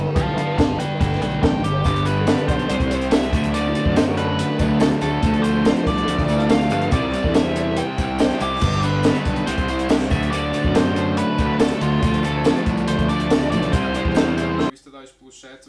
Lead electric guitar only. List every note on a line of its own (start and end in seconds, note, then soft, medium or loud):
0.16 0.36 F5 medium
0.16 0.36 A5 medium
0.38 0.56 F5 medium
0.38 0.57 A5 medium
0.58 0.77 F5 medium
0.58 0.79 A5 medium
0.79 0.98 B4 medium
0.79 0.99 G5 medium
1.00 1.20 B4 medium
1.00 1.21 G5 medium
1.22 1.41 B4 medium
1.22 1.42 G5 medium
1.43 1.83 G5 loud
1.64 2.07 G4 medium
2.05 2.45 B4 medium
2.48 3.13 C5 medium
3.12 3.54 E5 loud
3.54 3.97 D5 loud
3.96 4.02 C5 medium
4.17 4.80 B4 medium
4.81 4.86 A4 loud
5.02 5.42 A4 loud
5.43 5.87 C5 medium
5.87 6.50 D5 medium
6.51 6.92 F5 loud
6.92 7.35 D5 loud
7.35 7.79 E5 medium
7.78 8.17 G5 loud
8.20 8.40 G5 loud
8.42 8.85 G4 loud
8.84 9.43 B4 medium
9.46 9.91 C5 loud
9.90 9.96 E5 loud
10.11 10.31 E5 medium
10.31 10.76 D5 loud
10.75 11.15 C5 medium
11.18 11.60 B4 medium
11.60 11.82 A4 medium
11.82 12.21 F4 medium
12.25 12.64 A4 medium
12.88 13.08 C5 loud
13.09 13.50 D5 loud
13.51 13.71 D5 medium
13.72 14.70 C5 medium